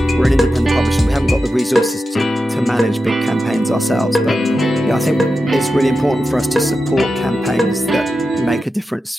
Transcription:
Already playing: fretless electric bass E1, clean electric guitar D4 F#4 G4 B4, synth texture B6
0.09 claves, shaker
0.25 kick, open hi-hat, shaker
0.39 cross-stick, open hi-hat, shaker
0.56 open hi-hat, shaker
0.66 clean electric guitar D4 G4, shaker
0.71 clean electric guitar B4
0.85 open hi-hat, shaker
0.99 kick, open hi-hat, shaker
1.16 open hi-hat
1.28 kick, claves, shaker
1.45 open hi-hat, shaker
1.59 open hi-hat, shaker
1.76 cross-stick, open hi-hat, shaker
1.90 shaker
2.06 open hi-hat, shaker
2.15 clean electric guitar A2 C4 E4, ambient pad G3 B4, synth texture B6
2.19 ambient pad A2 C4, clean electric guitar G4 B4, shaker
2.36 shaker
2.66 shaker
2.79 cross-stick, shaker
2.96 shaker
3.06 clean electric guitar A2 C4 E4
3.11 clean electric guitar G4 B4
3.26 shaker
3.39 shaker
3.55 shaker
3.86 shaker
3.99 shaker
4.15 cross-stick, shaker
4.28 clean electric guitar A2 C4 E4 G4 B4
4.45 shaker
4.56 ambient pad D2 C3 E4 F#4, clean electric guitar D3 C4 E4, shaker
4.61 clean electric guitar F#4 A4
4.76 shaker
5.06 shaker
5.20 cross-stick, shaker
5.36 shaker
5.47 clean electric guitar D3 C4
5.51 clean electric guitar F#4 A4
5.66 shaker
5.80 shaker
5.96 shaker
6.26 shaker
6.39 shaker
6.56 cross-stick, shaker
6.86 shaker
6.97 ambient pad G2 D3 B3, clean electric guitar G3 D4 E4, shaker
7.02 clean electric guitar A4 B4
7.16 shaker
7.46 shaker
7.59 cross-stick, shaker
7.76 shaker
7.88 clean electric guitar G3 D4 E4
7.92 clean electric guitar A4 B4
8.06 shaker
8.20 shaker
8.37 shaker

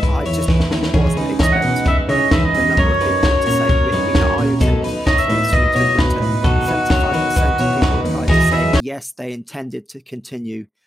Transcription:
0.01 steel-string acoustic guitar G#3 B3 E4 B4, kick, closed hi-hat
0.24 cello E2, steel-string acoustic guitar B3 E4 B4, clean electric guitar C#5, open hi-hat
0.48 steel-string acoustic guitar E3 G#3 B3 E4 B4, kick, snare
0.60 snare
0.70 cello D#2, steel-string acoustic guitar B3 E4 B4, snare
0.83 snare
0.94 steel-string acoustic guitar C#3 E3 G#3 C#4 D#4 G#4, cello C#3, kick, crash
1.16 steel-string acoustic guitar G#3 C#4 D#4 G#4, clean electric guitar B4, open hi-hat
1.39 steel-string acoustic guitar C#3 E3 G#3 C#4 D#4 G#4, clean electric guitar E4 C#5, melodica D#5, kick, snare, closed hi-hat
1.52 melodica F#5
1.62 cello B2, steel-string acoustic guitar G#3 C#4 D#4 G#4, clean electric guitar B4, open hi-hat
1.84 steel-string acoustic guitar G#3 C#4 D#4 G#4, clean electric guitar B4, melodica E5, kick, closed hi-hat
2.07 cello C#3, steel-string acoustic guitar G#3 C#4 D#4 G#4, clean electric guitar E4 C#5, melodica D#5, open hi-hat
2.30 steel-string acoustic guitar C#3 E3 G#3 C#4 D#4 G#4, cello C#3, clean electric guitar B4, melodica E5, kick, snare, closed hi-hat
2.44 melodica D#5
2.54 cello E2, steel-string acoustic guitar G#3 C#4 D#4 G#4, open hi-hat
2.76 cello F#2, steel-string acoustic guitar F#3 C#4 F#4 A#4, melodica C#5, kick, closed hi-hat
2.99 steel-string acoustic guitar C#4 F#4 A#4, clean electric guitar D#4 B4, open hi-hat
3.21 steel-string acoustic guitar F#3 C#4 F#4 A#4, clean electric guitar C#5, kick, snare, closed hi-hat
3.44 cello A#2, steel-string acoustic guitar C#4 F#4 A#4, open hi-hat
3.68 steel-string acoustic guitar F#3 C#4 F#4 A#4, kick, closed hi-hat
3.90 cello F#2, steel-string acoustic guitar C#4 F#4 A#4, clean electric guitar D#4 B4, open hi-hat
4.13 steel-string acoustic guitar F#3 C#4 F#4 A#4, kick, snare, closed hi-hat
4.36 cello A#2, steel-string acoustic guitar C#4 F#4 A#4, open hi-hat
4.58 steel-string acoustic guitar B2 D#3 F#3 B3 D#4 B4, cello B2, clean electric guitar A4, kick, closed hi-hat
4.82 steel-string acoustic guitar F#3 B3 D#4 B4, open hi-hat
5.05 steel-string acoustic guitar B2 D#3 F#3 B3 D#4 B4, clean electric guitar F#4 C#5, melodica D#5, kick, snare, closed hi-hat
5.18 melodica E5
5.28 cello A2, steel-string acoustic guitar F#3 B3 D#4 B4, open hi-hat
5.51 steel-string acoustic guitar F#3 B3 D#4 B4, melodica D#5, kick, closed hi-hat
5.74 cello B2, steel-string acoustic guitar F#3 B3 D#4 B4, clean electric guitar E4 C#5, open hi-hat
5.97 steel-string acoustic guitar B2 D#3 F#3 B3 D#4 B4, cello B2, melodica B4, kick, snare, closed hi-hat
6.20 cello A2, steel-string acoustic guitar F#3 B3 D#4 B4, open hi-hat
6.42 steel-string acoustic guitar B2 D#3 F#3 B3 D#4 B4, cello B2, melodica F#4, clean electric guitar A4, kick, closed hi-hat
6.65 steel-string acoustic guitar F#3 B3 D#4 B4, open hi-hat
6.88 steel-string acoustic guitar B2 D#3 F#3 B3 D#4 B4, clean electric guitar F#4 C#5, kick, snare, closed hi-hat
7.11 cello D#3, steel-string acoustic guitar F#3 B3 D#4 B4, open hi-hat
7.35 steel-string acoustic guitar F#3 B3 D#4 B4, kick, closed hi-hat
7.58 cello B2, steel-string acoustic guitar F#3 B3 D#4 B4, clean electric guitar E4 C#5, open hi-hat
7.82 steel-string acoustic guitar B2 D#3 F#3 B3 D#4 B4, kick, snare, closed hi-hat
8.04 cello D#2, steel-string acoustic guitar F#3 B3 D#4 B4, open hi-hat
8.28 cello E2, steel-string acoustic guitar E3 F#3 B3 E4 G#4, synth keys E4 F#4 G#4, melodica D#5, kick, crash
8.51 steel-string acoustic guitar B3 E4 G#4, clean electric guitar D#4 B4, melodica E5, open hi-hat
8.63 cello F#2
8.73 steel-string acoustic guitar E3 F#3 B3 E4 G#4, synth keys E4 F#4 B4, clean electric guitar C#5, melodica C#5, kick, snare, closed hi-hat

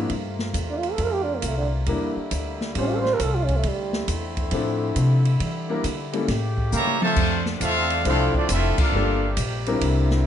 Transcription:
Already playing: trombone section C3 A#3
0.10 upright bass G2, trombone section A3 F4, kick, ride
0.39 snare
0.54 upright bass E2, kick, hi-hat pedal, ride
0.71 trombone D4
0.79 trombone F4
0.83 ride
0.92 trombone A4
0.98 upright bass F2, kick, ride
1.04 trombone A#4
1.13 trombone G4
1.24 trombone D4
1.37 trombone A#3
1.42 upright bass C2, kick, hi-hat pedal, ride
1.48 trombone A3
1.58 trombone D3
1.86 upright bass E2, trombone section D3 G3 E4, grand piano G3 A#3 D4 E4 A#4, kick, ride
2.16 muted upright bass stroke
2.31 upright bass D2, kick, hi-hat pedal, ride
2.61 snare
2.75 upright bass A1, grand piano G3 C4 C#4 F4 C5, trombone section A3 C#4 F4, kick, ride
2.80 trombone C#4
2.88 trombone F4
2.95 trombone A4
3.00 trombone C5
3.05 snare
3.14 trombone A#4
3.19 upright bass C2, kick, hi-hat pedal, ride
3.25 trombone A4
3.36 trombone F4
3.44 trombone C#4
3.48 kick, ride
3.56 trombone A3
3.63 upright bass D2, trombone section D3 A3 C4 E4, kick, ride
3.68 trombone G3
3.93 snare
4.08 upright bass E2, kick, hi-hat pedal, ride
4.37 kick, ride
4.51 upright bass A2, grand piano F3 C4 D4 E4 A4, kick, ride
4.96 upright bass C3, kick, hi-hat pedal, ride
5.25 ride
5.39 upright bass E3, trombone section G3, kick, ride
5.69 grand piano G3 A#3 D4 E4 A#4
5.84 upright bass D3, kick, hi-hat pedal, ride
6.13 grand piano G3 A#3 C#4 E4 A4, ride
6.28 upright bass A2, trombone section C#3 A3 G4, kick, snare, ride
6.58 kick
6.72 upright bass C#3, trombone section E3 G3 A#3, trumpet section G4 C#5 E5 A#5, hi-hat pedal, high tom
6.87 high tom
7.01 trombone section C3 F3 A3, trumpet section F4 C5 E5 A5, mid tom
7.16 upright bass F2, trombone section C3 D3 C4 D4, kick, crash
7.46 snare
7.60 upright bass E2, trombone section A3 C4 F4, trumpet section C4 A4 E5 F5, kick, hi-hat pedal, ride
7.90 ride
8.05 upright bass C2, grand piano F3 C4 D4 E4 A4, trombone section A3 C4 F4, trumpet section C4 E4 F5, kick, ride
8.09 trumpet section A4
8.34 trombone section F3 A3 D4, trumpet section C4 F4 A4 D5, muted upright bass stroke, kick
8.49 upright bass F1, trombone section A3 C4 E4, trumpet section C4 F4 A4 E5, hi-hat pedal, ride
8.78 trombone section A#3 D4 F4, trumpet section D4 A4 A#4 F5, muted upright bass stroke, kick, crash
8.92 upright bass G1, trombone section G3 A#3 G4, grand piano G3 A#3 D4 F4 A4
9.37 upright bass A#1, kick, hi-hat pedal, ride
9.66 grand piano G3 C4 D4 E4 A#4, ride
9.81 upright bass C2, trombone section D3 C4 E4, kick, ride
10.10 snare

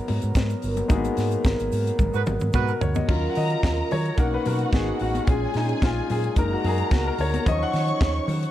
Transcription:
Already playing: french horn section F#3 B3 A#4, grand piano G#3 B3 D#4 F#4 A#4
0.08 fingered electric bass G#2, open hi-hat, muted conga, low conga
0.22 fingered electric bass G#2, closed hi-hat, shaker
0.35 fingered electric bass G#2, kick, snare, closed hi-hat, high conga, shaker
0.50 closed hi-hat, shaker
0.62 fingered electric bass G1, open hi-hat, shaker
0.77 closed hi-hat, high conga, shaker
0.88 fingered electric bass G#1, grand piano G#3 A#3 D#4 F#4 G#4, kick, closed hi-hat, muted conga, shaker
0.95 grand piano B3
1.05 closed hi-hat, shaker
1.17 fingered electric bass G#2, snare, open hi-hat, shaker
1.31 closed hi-hat, shaker
1.44 fingered electric bass G#1, kick, snare, closed hi-hat, high conga, shaker
1.59 fingered electric bass G#1, closed hi-hat, shaker
1.72 fingered electric bass G#2, open hi-hat, shaker
1.87 closed hi-hat, shaker
1.99 fingered electric bass G#1, kick, high tom, low conga, shaker
2.14 fingered electric bass G#2, horn section B3 D#4 F#4 B4, shaker
2.26 fingered electric bass G#1, mid tom, muted conga, low conga, shaker
2.40 fingered electric bass G#2, mid tom, shaker
2.53 fingered electric bass G#2, horn section B3 D#4 F#4 B4, grand piano F#4, kick, mid tom, high conga, shaker
2.68 grand piano A#4, shaker
2.81 fingered electric bass D2, grand piano C#5, floor tom, shaker
2.95 grand piano D#5, floor tom, high conga, shaker
3.08 fingered electric bass D#2, french horn section C#3 F#3 F4, grand piano F#3 C#4 F4, string section A#4 A#5, kick, crash, muted conga
3.30 grand piano F#5
3.35 fingered electric bass D#3, grand piano D#5, open hi-hat
3.50 closed hi-hat
3.63 fingered electric bass D#2, kick, snare, closed hi-hat, high conga
3.91 fingered electric bass D#3, grand piano C#5, open hi-hat, low conga
4.05 closed hi-hat
4.17 fingered electric bass B1, french horn section B2 A#3 D#4, grand piano A#3 C#4 D#4 A#4, string section F#4 F#5, kick, closed hi-hat, muted conga
4.34 grand piano B4
4.45 fingered electric bass B2, grand piano A#4, open hi-hat, muted conga, low conga
4.59 closed hi-hat
4.72 fingered electric bass G#1, grand piano G#4, kick, snare, closed hi-hat, high conga
4.99 fingered electric bass A1, grand piano F#4, open hi-hat
5.14 closed hi-hat, high conga
5.27 fingered electric bass A#1, french horn section A#2 G#3 C#4, grand piano G#3 C#4 F4 G#4, string section G#4 G#5, kick, closed hi-hat, muted conga
5.54 fingered electric bass A#2, grand piano D#4, snare, open hi-hat
5.69 closed hi-hat
5.82 fingered electric bass A#1, grand piano F4, kick, snare, closed hi-hat, high conga
6.10 fingered electric bass A#2, grand piano G#4, open hi-hat, low conga
6.24 closed hi-hat
6.36 fingered electric bass F#1, grand piano G#3 A#3 D#4 A#4, french horn section D#4, string section A#4 A#5, kick, closed hi-hat, muted conga
6.53 grand piano F#4
6.64 fingered electric bass F#2, grand piano G#4, open hi-hat, muted conga, low conga
6.78 closed hi-hat
6.91 fingered electric bass C#2, grand piano F#4, kick, snare, closed hi-hat, high conga
7.07 grand piano A#4
7.18 fingered electric bass D2, grand piano C#5, open hi-hat
7.34 closed hi-hat, high conga
7.45 fingered electric bass D#2, french horn section C#3 D#3 D#4, grand piano F3 F#3 C#4 D#5, string section C#5 C#6, kick, closed hi-hat, muted conga
7.63 grand piano F#5
7.73 fingered electric bass D#3, snare, open hi-hat
7.88 closed hi-hat
8.01 fingered electric bass D#2, kick, snare, closed hi-hat, high conga
8.28 fingered electric bass D#3, open hi-hat, low conga
8.43 closed hi-hat

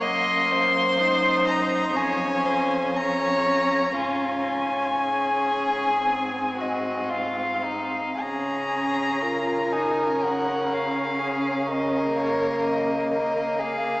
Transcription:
Already playing: viola A#3
0.02 cello F#2, violin D#5 C6
0.52 violin C5
0.99 viola D#4
1.48 violin A#5
1.96 cello F2, viola C#4, violin C#5 G#5
2.46 violin C5
2.95 viola C#4, violin C#5 A#5
3.97 cello G#2, viola C#4, violin F4 G#5
5.01 violin G#4
6.07 viola C4
6.58 violin F#4 D#5
7.10 violin F4 F5
7.64 violin D#4
8.20 cello C#3, viola C#4, violin G#4 A#5
9.21 viola F4, violin A#4
9.72 viola D#4, violin G#5
10.22 viola C#4, violin F#5
10.73 violin F5
11.19 violin G#4
11.68 violin A#4 D#5
12.16 viola A#3, violin C#5
12.64 violin D#5
13.12 violin A#4
13.59 violin G#4 F5

